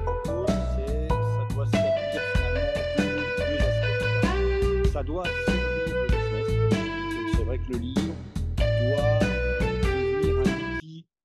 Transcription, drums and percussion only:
0.25 closed hi-hat
0.47 snare, closed hi-hat
0.87 closed hi-hat
1.10 kick, closed hi-hat
1.50 closed hi-hat
1.73 snare, closed hi-hat
2.12 snare, closed hi-hat
2.35 kick, closed hi-hat
2.75 closed hi-hat
2.98 snare, closed hi-hat
3.37 closed hi-hat
3.60 kick, closed hi-hat
4.00 closed hi-hat
4.22 snare, closed hi-hat
4.62 kick, snare, closed hi-hat
4.84 kick, closed hi-hat
5.24 closed hi-hat
5.47 snare, closed hi-hat
5.87 closed hi-hat
6.09 kick, closed hi-hat
6.48 closed hi-hat
6.71 snare, closed hi-hat
7.11 closed hi-hat
7.33 kick, closed hi-hat
7.73 closed hi-hat
7.96 snare, closed hi-hat
8.35 closed hi-hat
8.58 kick, closed hi-hat
8.98 closed hi-hat
9.20 snare, closed hi-hat
9.60 kick, snare, closed hi-hat
9.83 kick, closed hi-hat
10.23 closed hi-hat
10.45 snare, closed hi-hat

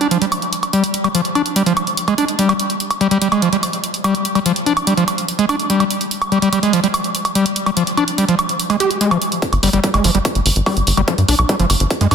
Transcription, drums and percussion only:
0.01 closed hi-hat
0.11 closed hi-hat
0.22 closed hi-hat
0.32 closed hi-hat, high woodblock
0.42 closed hi-hat
0.53 closed hi-hat
0.63 closed hi-hat, high woodblock
0.73 closed hi-hat
0.84 closed hi-hat
0.94 closed hi-hat
1.04 closed hi-hat, high woodblock
1.15 closed hi-hat
1.25 closed hi-hat
1.35 closed hi-hat, high woodblock
1.46 closed hi-hat
1.56 closed hi-hat
1.66 closed hi-hat
1.77 closed hi-hat, high woodblock
1.87 closed hi-hat
1.97 closed hi-hat
2.08 closed hi-hat, high woodblock
2.18 closed hi-hat
2.28 closed hi-hat
2.39 closed hi-hat
2.49 closed hi-hat, high woodblock
2.59 closed hi-hat
2.70 closed hi-hat
2.80 closed hi-hat
2.91 closed hi-hat, high woodblock
3.01 closed hi-hat
3.11 closed hi-hat
3.22 closed hi-hat
3.32 closed hi-hat, high woodblock
3.42 closed hi-hat
3.53 closed hi-hat
3.63 closed hi-hat, high woodblock
3.73 closed hi-hat
3.84 closed hi-hat
3.94 closed hi-hat
4.04 closed hi-hat, high woodblock
4.15 closed hi-hat
4.25 closed hi-hat
4.35 closed hi-hat, high woodblock
4.46 closed hi-hat
4.56 closed hi-hat
4.66 closed hi-hat
4.77 closed hi-hat, high woodblock
4.87 closed hi-hat
4.97 closed hi-hat
5.08 closed hi-hat, high woodblock
5.18 closed hi-hat
5.28 closed hi-hat
5.39 closed hi-hat
5.49 closed hi-hat, high woodblock
5.59 closed hi-hat
5.70 closed hi-hat
5.80 closed hi-hat, high woodblock
5.91 closed hi-hat
6.01 closed hi-hat
6.11 closed hi-hat
6.22 closed hi-hat, high woodblock
6.32 closed hi-hat
6.42 closed hi-hat
6.53 closed hi-hat, high woodblock
6.63 closed hi-hat
6.73 closed hi-hat
6.84 closed hi-hat
6.94 closed hi-hat, high woodblock
7.04 closed hi-hat
7.15 closed hi-hat
7.25 closed hi-hat, high woodblock
7.35 closed hi-hat
7.46 closed hi-hat
7.56 closed hi-hat
7.66 closed hi-hat, high woodblock
7.77 closed hi-hat
7.87 closed hi-hat
7.97 closed hi-hat, high woodblock
8.08 closed hi-hat
8.18 closed hi-hat
8.28 closed hi-hat
8.39 closed hi-hat, high woodblock
8.49 closed hi-hat
8.60 closed hi-hat
8.70 closed hi-hat, high woodblock
8.80 closed hi-hat
8.91 closed hi-hat
9.01 closed hi-hat
9.11 closed hi-hat, high woodblock
9.22 closed hi-hat
9.32 closed hi-hat
9.42 kick, closed hi-hat
9.53 closed hi-hat, high woodblock
9.63 open hi-hat
9.73 closed hi-hat
9.84 kick, closed hi-hat
9.94 closed hi-hat, high woodblock
10.04 open hi-hat
10.15 closed hi-hat
10.25 kick, closed hi-hat, high woodblock
10.35 closed hi-hat
10.46 open hi-hat
10.56 closed hi-hat
10.66 kick, open hi-hat, high woodblock
10.77 closed hi-hat
10.87 open hi-hat
10.97 closed hi-hat, high woodblock
11.08 kick, closed hi-hat
11.18 closed hi-hat
11.28 open hi-hat
11.39 closed hi-hat, high woodblock
11.49 kick, closed hi-hat
11.60 closed hi-hat
11.70 open hi-hat, high woodblock
11.80 closed hi-hat
11.90 kick, closed hi-hat
12.01 closed hi-hat
12.11 open hi-hat, high woodblock

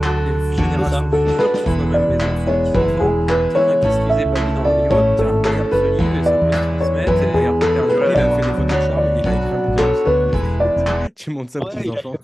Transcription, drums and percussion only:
0.03 clap
0.58 kick
1.27 snare
1.39 snare
1.54 snare
1.66 kick
2.20 clap
2.74 kick
3.29 clap
3.83 kick
4.36 clap
4.91 kick
5.45 clap
5.99 kick
6.53 clap
7.07 kick
7.62 clap
8.16 kick
8.43 clap
8.70 clap
9.24 kick
9.78 clap
10.33 kick
10.87 clap

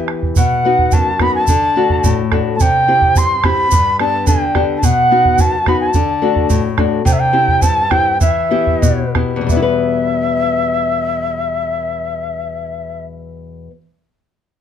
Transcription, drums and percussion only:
0.08 bombo rim
0.23 bombo low
0.36 bombo low, shaker
0.79 bombo low
0.91 bombo low, shaker
1.20 bombo rim, bombo low
1.47 bombo low, shaker
1.90 bombo low
2.04 bombo low, shaker
2.32 bombo rim, bombo low
2.60 bombo low, shaker
3.02 bombo low
3.16 bombo low, shaker
3.44 bombo rim, bombo low
3.71 bombo low, shaker
3.99 bombo rim
4.27 bombo low, shaker
4.55 bombo rim, bombo low
4.83 bombo low, shaker
5.25 bombo low
5.38 bombo low, shaker
5.66 bombo rim, bombo low
5.93 bombo low, shaker
6.36 bombo low
6.50 bombo low, shaker
6.78 bombo rim, bombo low
7.06 bombo low, shaker
7.48 bombo low
7.62 bombo low, shaker
7.91 bombo rim, bombo low
8.21 bombo low, shaker
8.67 bombo low
8.82 bombo low, shaker
9.15 bombo rim, bombo low
9.49 bombo low, shaker

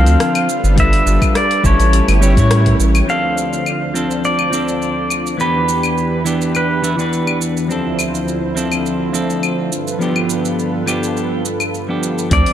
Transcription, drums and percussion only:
0.06 open hi-hat, shaker
0.20 cross-stick, open hi-hat, shaker
0.35 open hi-hat, claves
0.49 shaker
0.64 shaker
0.78 kick, open hi-hat, shaker
0.93 open hi-hat
1.07 shaker
1.22 kick, open hi-hat, claves, shaker
1.35 cross-stick, open hi-hat, shaker
1.51 open hi-hat
1.64 kick, shaker
1.80 open hi-hat, shaker
1.93 open hi-hat, shaker
2.08 open hi-hat, claves
2.23 shaker
2.37 kick, open hi-hat, shaker
2.51 cross-stick, open hi-hat, shaker
2.66 kick, open hi-hat
2.80 shaker
2.95 open hi-hat, claves, shaker
3.09 shaker
3.38 shaker
3.53 shaker
3.66 claves, shaker
3.96 shaker
4.11 shaker
4.24 shaker
4.39 claves
4.53 shaker
4.68 shaker
4.82 shaker
5.10 claves, shaker
5.27 shaker
5.40 shaker
5.69 shaker
5.83 claves, shaker
5.98 shaker
6.26 shaker
6.41 shaker
6.55 claves, shaker
6.84 shaker
6.99 shaker
7.13 shaker
7.27 claves
7.42 shaker
7.57 shaker
7.70 shaker
7.99 claves, shaker
8.15 shaker
8.28 shaker
8.57 shaker
8.72 claves, shaker
8.86 shaker
9.14 shaker
9.30 shaker
9.43 claves, shaker
9.72 shaker
9.88 shaker
10.01 shaker
10.16 claves
10.30 shaker
10.45 shaker
10.59 shaker
10.87 claves, shaker
11.03 shaker
11.17 shaker
11.45 shaker
11.60 claves, shaker
11.74 shaker
12.03 shaker
12.18 shaker
12.31 kick, open hi-hat, shaker
12.46 open hi-hat

